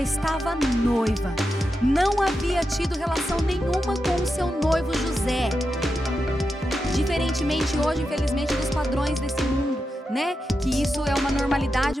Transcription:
Already playing: D4 G4
0.05 G1
0.18 cross-stick
0.23 cross-stick
0.28 cross-stick, closed hi-hat
0.34 cross-stick
0.40 closed hi-hat
0.62 G1, snare, closed hi-hat
0.72 closed hi-hat
0.85 G1
1.07 G1, kick, cross-stick, closed hi-hat
1.17 closed hi-hat
1.39 G2, snare
1.51 closed hi-hat
1.61 kick, closed hi-hat
1.73 cross-stick, closed hi-hat
1.83 G1
1.96 cross-stick, closed hi-hat
2.01 closed hi-hat
2.06 closed hi-hat
2.12 closed hi-hat
2.18 closed hi-hat
2.28 snare
2.34 kick
2.40 G1, closed hi-hat
2.50 cross-stick
2.62 G1, closed hi-hat
2.72 G1, cross-stick
2.85 kick, closed hi-hat
2.94 closed hi-hat
3.07 kick
3.12 cross-stick
3.17 snare
3.29 D1, closed hi-hat
3.34 A4
3.39 C2 C4 G4, kick, closed hi-hat
3.47 E3 E5, closed hi-hat
3.61 C2 G3 C5
3.74 D5, cross-stick, closed hi-hat
3.83 B3 B4, closed hi-hat
3.96 closed hi-hat
4.05 E3, kick, snare
4.18 C2 G3, closed hi-hat
4.28 D5, closed hi-hat
4.40 C2 B3
4.62 C2 E3, kick, closed hi-hat
4.72 G3 B4, closed hi-hat
4.94 G1 B3 A4, snare
5.07 closed hi-hat
5.17 E3 G4, kick, closed hi-hat
5.29 G3, closed hi-hat
5.39 C2
5.51 B3 B4, cross-stick, closed hi-hat
5.61 closed hi-hat
5.73 E3, closed hi-hat
5.83 G3 A4, kick, snare
5.96 C2, closed hi-hat
6.05 B3 G4, cross-stick, closed hi-hat
6.18 C2
6.28 C2 E3, cross-stick
6.40 G3, kick, closed hi-hat
6.50 closed hi-hat
6.62 B3, kick
6.72 F#4, cross-stick, snare
6.84 G1 E3, closed hi-hat
6.87 closed hi-hat
6.88 closed hi-hat
6.90 closed hi-hat
6.92 closed hi-hat
6.94 C2 G3 G4, kick, closed hi-hat
7.07 closed hi-hat
7.17 C2 B3 C5
7.29 cross-stick, closed hi-hat
7.39 E3, closed hi-hat
7.51 G3, closed hi-hat
7.61 kick, snare
7.73 C2 B3, closed hi-hat
7.83 B4, closed hi-hat
7.96 C2 E3
8.05 G3 D5
8.18 C2, kick, closed hi-hat
8.28 B3, closed hi-hat
8.50 G1 E3 C5, snare
8.62 G3, closed hi-hat
8.72 kick, closed hi-hat
8.85 B3, cross-stick, closed hi-hat
8.94 C2
9.07 E3, cross-stick, closed hi-hat
9.17 G3, closed hi-hat
9.29 closed hi-hat
9.39 B3, kick, snare
9.51 C2
10.06 F#5
10.28 E5
10.50 G1 G3, kick, closed hi-hat
10.62 closed hi-hat
10.72 G1 B3 D5, open hi-hat
10.85 kick, closed hi-hat
10.94 D4, closed hi-hat
11.07 G3, kick, cross-stick, closed hi-hat
11.17 snare
11.29 G1 B3, cross-stick, closed hi-hat
11.39 B4, closed hi-hat
11.51 G1 D4, percussion blips
11.61 G3 C5, kick
11.73 G1, closed hi-hat
11.83 B3 A4, closed hi-hat

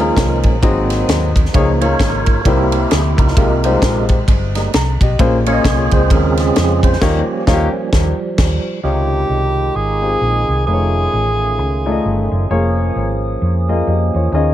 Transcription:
Already playing: D#3 F3 G#3 C#4 F4 A#4
0.00 A#3 D#4 F4 G#4 A#4
0.17 C2, kick, snare, ride bell
0.43 A#1, kick, ride bell
0.61 G#1 G#2 F#3 A#3 C4 D#4 F#4 G#4 D#5, kick, ride bell
0.90 snare, ride bell
1.08 D#2, snare, ride bell
1.36 kick, ride bell
1.45 snare
1.53 C#2 C#3 F3 A#3 D#4 F4 G#4 C#5, kick, ride bell
1.81 A#3 D#4 F4 G#4 A#4 C#5, ride bell
1.99 G#1, kick, snare, ride bell
2.26 kick, ride bell
2.44 C2 C3 G3 A#3 C4 E4 G4 A#4 C5, kick, ride bell
2.72 ride bell
2.90 D2 G#4, snare, ride bell
3.17 C#2 D#4 F4 A#4, kick, ride bell
3.28 snare
3.37 C2 C3 G#3 A#3 D#4 F4 G4 A#4, kick, ride bell
3.64 G3 D#4 F4 G4 C5, ride bell
3.70 G#3
3.82 A#1, kick, snare, ride bell
4.09 kick, ride bell
4.28 G1, kick, ride bell
4.55 G3 G#3 A#3 D#4, snare, ride bell
4.73 C2 A#5, snare, ride bell
5.01 B1 G4 D#5, kick, ride bell
5.19 A#1 A#2 A#3 C#4 F4 G#4 C5, kick, ride bell
5.46 A#3 C#4 F4 G#4 C#5, ride bell
5.53 D#5
5.64 C2, kick, snare, ride bell
5.91 C#2 C#3 G#3 C4 C5, kick, ride bell
6.10 D#2 C#4 F4 A#4, kick, ride bell
6.37 C4 C#4 G#4, snare, ride bell
6.56 F2, snare, ride bell
6.83 C5, kick, ride bell
6.93 snare
7.01 D#2 D#3 F3 G3 A#3 C#4 D#4 F4 G4 C#5, kick, snare, crash
7.47 D#2 A#3 D#4 F4 C#5, kick, snare
7.53 G4
7.93 D#2, kick, snare
8.38 D#2, kick, snare, crash
8.83 C#2 C3 C#3 D#3 G#3 D#4 F4 G4 C#5
9.29 C2
9.75 G#1 G#4
10.02 C4 D#4 F4 G4
10.08 G#4
10.21 A#1
10.48 C2
10.66 F1 A3 C#4 D#4 F4 G#4 B4
10.73 C#5
11.13 A1
11.59 C#2
11.86 A3 D#4 F4 D5
11.92 D#5
12.05 G1
12.32 F#1
12.50 F1 F3 A#3 F4 G#4 C#5
12.96 G#1
13.42 F2
13.69 A#3 F4 G#4 D#5
13.87 F2 G4 D#5
14.14 E2 F4 C#5
14.32 D#2 D#3 C#4 D#4 F4 G#4 D#5

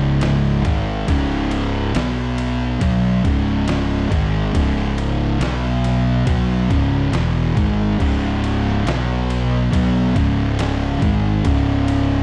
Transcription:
Already playing: C#1 C#2 G#2 C#3
0.21 snare, ride
0.65 G#1 G#2 D#3 G#3, kick, ride
1.08 C#1 C#2 G#2 C#3, kick, ride
1.51 ride
1.94 B1 B2 F#3 B3, snare, ride
2.38 ride
2.80 B1 B2 F#3 B3, kick, ride
3.23 C#1 C#2 G#2 C#3, kick, ride
3.68 snare, ride
4.10 G#1 G#2 D#3 G#3, kick, ride
4.54 C#1 C#2 G#2 C#3, kick, ride
4.98 ride
5.40 B1 B2 F#3 B3, snare, ride
5.84 snare, ride
6.26 B1 B2 F#3 B3, kick, ride
6.69 C#1 C#2 G#2 C#3, kick, ride
7.12 E1 E2 B2 E3, snare, ride
7.55 G#1 G#2 D#3 G#3, kick, ride
7.98 C#1 C#2 G#2 C#3, kick, crash
8.44 ride
8.67 snare
8.85 B1 B2 F#3 B3, snare, ride
9.30 ride
9.72 B1 B2 F#3 B3, kick, ride
10.15 C#1 C#2 G#2 C#3, kick, ride
10.59 snare, ride
11.01 G#1 G#2 D#3 G#3, kick, ride
11.44 C#1 C#2 G#2 C#3, kick, ride
11.88 ride

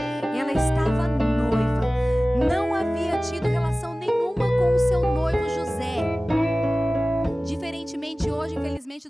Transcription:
Already playing: E3 D4 G4
0.23 D4 G4
0.55 B1 B2 D#4 G4
0.86 A3 D4
1.20 A3 D4
1.51 B1 A3 D4
1.82 B3
2.41 D#4
2.46 E2
2.51 E4
2.79 G#3
3.13 G4
3.42 B1 E3 G#4
4.08 A#4
4.37 B1 E2 B4
5.03 G4
5.32 E2 G#4
5.67 F#2
5.98 G#2 E4
6.28 A1 A2 E3 C#4 E4
6.63 C#4
6.95 C#4
7.24 E2 E3 A4
8.20 E2 A2 A4
8.56 C#4

